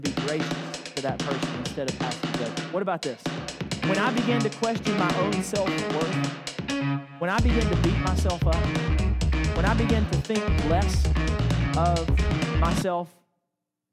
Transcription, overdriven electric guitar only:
X:1
M:4/4
L:1/16
Q:1/4=131
K:Ebm
V:1 name="Overdriven electric guitar" clef=bass
z16 | z16 | z E, A, z2 D, z4 A, E, B, E, G, z | z E, A, z2 D, z4 D D, z4 |
z E, A, z2 D, z4 A, E, B, E, G, z | z E, A, z2 D, z4 A, E, B, E, G, z | z E, A, z2 D, z4 A, E, B, E, G, z |]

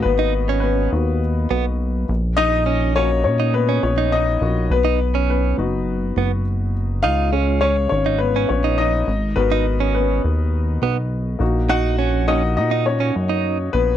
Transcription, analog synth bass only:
X:1
M:4/4
L:1/8
Q:1/4=103
K:D#m
V:1 name="Analog synth bass" clef=bass
G,,,3 D,,2 B,,,2 A,,,- | A,,,3 A,,2 A,,,2 A,,, | B,,,3 F,,,2 F,,,3 | C,,3 G,,,2 A,,,2 G,,, |
G,,,3 D,,2 B,,,2 A,,,- | A,,,3 A,,2 F,,2 A,,, |]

